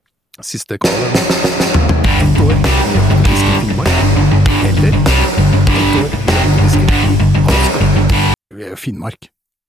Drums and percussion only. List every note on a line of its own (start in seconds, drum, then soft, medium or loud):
0.84 snare medium
1.15 snare medium
1.30 snare medium
1.44 snare medium
1.60 snare medium
1.74 mid tom medium
1.89 mid tom loud
2.04 kick medium
2.04 open hi-hat medium
2.64 snare loud
2.64 open hi-hat medium
3.25 kick loud
3.25 open hi-hat medium
3.86 snare loud
3.86 open hi-hat medium
4.46 kick loud
4.46 open hi-hat medium
5.06 snare loud
5.06 open hi-hat medium
5.67 kick loud
5.67 open hi-hat medium
6.28 snare medium
6.28 open hi-hat medium
6.89 kick medium
6.89 open hi-hat medium
7.48 snare loud
7.48 open hi-hat medium
8.09 kick loud
8.09 open hi-hat medium